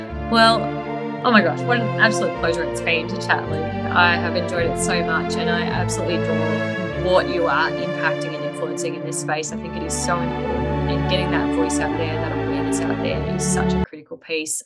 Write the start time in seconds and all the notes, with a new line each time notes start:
0.08 D2 D3 A3 D4 F4 F5
0.86 A#4
1.23 C3 F3 F4 A4 F5
1.60 C5
2.37 A#1 A#2 F3 F4 A#4 D5
2.76 C5
2.84 A#4
2.92 A4
3.01 A#4
3.08 A4
3.44 G1 G2 A#3 G4 D5
4.18 E4
4.57 F1 F2 A3 F4 A4 F5
5.33 A#4
5.71 A1 A2 E3 A4 E5
6.12 C#5
6.93 D2 D3 F3 F4 D5
9.47 D2 A3 F#4 A4 D5 A5
9.88 B3
10.71 C#4 F#4
11.11 D4
11.91 A1 E4 G4 A#4 E5
12.31 C#4
13.12 D2 F#3 F#4 A4 F#5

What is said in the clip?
Well, Oh my gosh, what an absolute pleasure it's been to chat, Luke. I have enjoyed it so much and I absolutely adore what you are impacting and influencing in this space. I think it is so important and getting that voice out there, that awareness out there is such a critical piece.